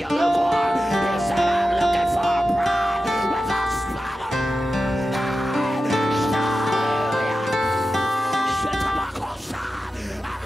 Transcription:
0, 0, Header, 1, 2, 480
1, 0, Start_track
1, 0, Tempo, 863309
1, 522, Time_signature, 4, 2, 24, 8
1, 1006, Tempo, 840336
1, 2446, Tempo, 803213
1, 5262, End_track
2, 0, Start_track
2, 0, Title_t, "Guzheng"
2, 0, Program_c, 0, 107
2, 54, Note_on_c, 0, 65, 51
2, 287, Note_on_c, 0, 69, 49
2, 504, Note_on_c, 0, 55, 36
2, 518, Note_on_c, 0, 67, 50
2, 663, Note_off_c, 0, 65, 0
2, 663, Note_off_c, 0, 67, 0
2, 663, Note_on_c, 0, 65, 50
2, 760, Note_off_c, 0, 65, 0
2, 760, Note_on_c, 0, 65, 51
2, 1002, Note_off_c, 0, 65, 0
2, 1004, Note_on_c, 0, 65, 52
2, 1244, Note_off_c, 0, 65, 0
2, 1246, Note_on_c, 0, 65, 52
2, 1490, Note_on_c, 0, 67, 58
2, 1519, Note_off_c, 0, 69, 0
2, 1726, Note_on_c, 0, 69, 62
2, 1955, Note_off_c, 0, 55, 0
2, 1967, Note_off_c, 0, 67, 0
2, 1969, Note_on_c, 0, 67, 57
2, 2436, Note_on_c, 0, 48, 40
2, 2442, Note_on_c, 0, 72, 65
2, 2685, Note_on_c, 0, 55, 35
2, 2700, Note_off_c, 0, 65, 0
2, 2934, Note_on_c, 0, 60, 31
2, 3002, Note_off_c, 0, 69, 0
2, 3167, Note_on_c, 0, 62, 32
2, 3353, Note_off_c, 0, 67, 0
2, 3383, Note_on_c, 0, 45, 41
2, 3397, Note_off_c, 0, 48, 0
2, 3399, Note_on_c, 0, 69, 71
2, 3625, Note_off_c, 0, 72, 0
2, 3631, Note_off_c, 0, 55, 0
2, 3639, Note_on_c, 0, 67, 61
2, 3839, Note_off_c, 0, 69, 0
2, 3842, Note_on_c, 0, 69, 50
2, 3872, Note_off_c, 0, 67, 0
2, 3875, Note_on_c, 0, 67, 57
2, 3877, Note_off_c, 0, 60, 0
2, 4112, Note_on_c, 0, 72, 60
2, 4120, Note_off_c, 0, 62, 0
2, 4317, Note_off_c, 0, 72, 0
2, 4319, Note_on_c, 0, 72, 49
2, 4352, Note_off_c, 0, 69, 0
2, 4355, Note_on_c, 0, 69, 62
2, 4600, Note_off_c, 0, 67, 0
2, 4603, Note_on_c, 0, 67, 69
2, 4833, Note_off_c, 0, 45, 0
2, 4833, Note_off_c, 0, 67, 0
2, 4835, Note_on_c, 0, 67, 64
2, 5072, Note_off_c, 0, 67, 0
2, 5075, Note_on_c, 0, 67, 60
2, 5262, Note_off_c, 0, 67, 0
2, 5262, Note_off_c, 0, 69, 0
2, 5262, Note_off_c, 0, 72, 0
2, 5262, End_track
0, 0, End_of_file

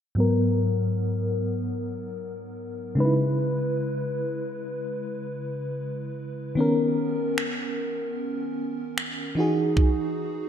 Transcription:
0, 0, Header, 1, 3, 480
1, 0, Start_track
1, 0, Key_signature, 5, "minor"
1, 0, Tempo, 800000
1, 101, Time_signature, 4, 2, 24, 8
1, 6289, End_track
2, 0, Start_track
2, 0, Title_t, "FM electric piano"
2, 0, Program_c, 0, 5
2, 90, Note_on_c, 0, 44, 64
2, 100, Note_on_c, 0, 54, 62
2, 110, Note_on_c, 0, 59, 61
2, 120, Note_on_c, 0, 70, 72
2, 208, Control_c, 0, 64, 127
2, 1752, Note_off_c, 0, 44, 0
2, 1757, Note_off_c, 0, 54, 0
2, 1762, Note_off_c, 0, 59, 0
2, 1767, Note_off_c, 0, 70, 0
2, 1771, Note_on_c, 0, 49, 71
2, 1782, Note_on_c, 0, 56, 65
2, 1789, Control_c, 0, 64, 0
2, 1791, Note_on_c, 0, 63, 49
2, 1801, Note_on_c, 0, 71, 75
2, 1825, Note_off_c, 0, 63, 0
2, 1831, Note_on_c, 0, 64, 63
2, 1895, Control_c, 0, 64, 127
2, 3672, Note_off_c, 0, 49, 0
2, 3678, Note_off_c, 0, 56, 0
2, 3687, Note_off_c, 0, 71, 0
2, 3702, Note_off_c, 0, 64, 0
2, 3932, Note_on_c, 0, 51, 68
2, 3942, Note_on_c, 0, 59, 62
2, 3949, Control_c, 0, 64, 0
2, 3952, Note_on_c, 0, 61, 66
2, 3963, Note_on_c, 0, 70, 78
2, 4042, Control_c, 0, 64, 127
2, 5593, Note_off_c, 0, 51, 0
2, 5598, Note_off_c, 0, 59, 0
2, 5603, Note_off_c, 0, 61, 0
2, 5608, Note_off_c, 0, 70, 0
2, 5611, Note_on_c, 0, 52, 75
2, 5621, Note_on_c, 0, 63, 63
2, 5629, Control_c, 0, 64, 0
2, 5631, Note_on_c, 0, 66, 62
2, 5641, Note_on_c, 0, 68, 75
2, 5739, Control_c, 0, 64, 127
2, 6289, Note_off_c, 0, 52, 0
2, 6289, Note_off_c, 0, 63, 0
2, 6289, Note_off_c, 0, 66, 0
2, 6289, Note_off_c, 0, 68, 0
2, 6289, End_track
3, 0, Start_track
3, 0, Title_t, "Drums"
3, 4427, Note_on_c, 9, 26, 108
3, 4487, Note_off_c, 9, 26, 0
3, 5386, Note_on_c, 9, 26, 103
3, 5446, Note_off_c, 9, 26, 0
3, 5861, Note_on_c, 9, 36, 111
3, 5921, Note_off_c, 9, 36, 0
3, 6289, End_track
0, 0, End_of_file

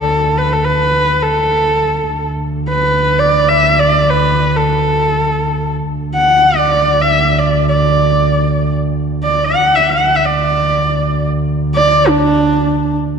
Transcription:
0, 0, Header, 1, 3, 480
1, 0, Start_track
1, 0, Tempo, 500000
1, 12658, End_track
2, 0, Start_track
2, 0, Title_t, "Horsehead fiddle"
2, 0, Program_c, 0, 110
2, 0, Note_on_c, 0, 69, 77
2, 360, Note_on_c, 0, 71, 69
2, 375, Note_off_c, 0, 69, 0
2, 504, Note_on_c, 0, 69, 68
2, 519, Note_off_c, 0, 71, 0
2, 618, Note_on_c, 0, 71, 80
2, 633, Note_off_c, 0, 69, 0
2, 1178, Note_on_c, 0, 69, 78
2, 1192, Note_off_c, 0, 71, 0
2, 2185, Note_off_c, 0, 69, 0
2, 2577, Note_on_c, 0, 71, 86
2, 3062, Note_on_c, 0, 74, 84
2, 3077, Note_off_c, 0, 71, 0
2, 3343, Note_on_c, 0, 76, 84
2, 3358, Note_off_c, 0, 74, 0
2, 3637, Note_on_c, 0, 74, 81
2, 3651, Note_off_c, 0, 76, 0
2, 3931, Note_on_c, 0, 71, 80
2, 3946, Note_off_c, 0, 74, 0
2, 4376, Note_on_c, 0, 69, 75
2, 4390, Note_off_c, 0, 71, 0
2, 5509, Note_off_c, 0, 69, 0
2, 5906, Note_on_c, 0, 78, 87
2, 6311, Note_on_c, 0, 74, 83
2, 6325, Note_off_c, 0, 78, 0
2, 6734, Note_on_c, 0, 76, 78
2, 6749, Note_off_c, 0, 74, 0
2, 7088, Note_on_c, 0, 74, 66
2, 7102, Note_off_c, 0, 76, 0
2, 7371, Note_off_c, 0, 74, 0
2, 7376, Note_on_c, 0, 74, 72
2, 8366, Note_off_c, 0, 74, 0
2, 8860, Note_on_c, 0, 74, 75
2, 9066, Note_on_c, 0, 78, 83
2, 9080, Note_off_c, 0, 74, 0
2, 9357, Note_on_c, 0, 76, 78
2, 9372, Note_off_c, 0, 78, 0
2, 9504, Note_on_c, 0, 78, 84
2, 9519, Note_off_c, 0, 76, 0
2, 9749, Note_on_c, 0, 76, 73
2, 9763, Note_off_c, 0, 78, 0
2, 9839, Note_on_c, 0, 74, 79
2, 9854, Note_off_c, 0, 76, 0
2, 10823, Note_off_c, 0, 74, 0
2, 11275, Note_on_c, 0, 74, 98
2, 11599, Note_on_c, 0, 62, 86
2, 11613, Note_off_c, 0, 74, 0
2, 12446, Note_off_c, 0, 62, 0
2, 12658, End_track
3, 0, Start_track
3, 0, Title_t, "Double bass"
3, 0, Program_c, 1, 43
3, 0, Note_on_c, 1, 38, 55
3, 2006, Note_off_c, 1, 38, 0
3, 2012, Note_on_c, 1, 38, 61
3, 5669, Note_off_c, 1, 38, 0
3, 5675, Note_on_c, 1, 38, 62
3, 9254, Note_off_c, 1, 38, 0
3, 9260, Note_on_c, 1, 38, 59
3, 12658, Note_off_c, 1, 38, 0
3, 12658, End_track
0, 0, End_of_file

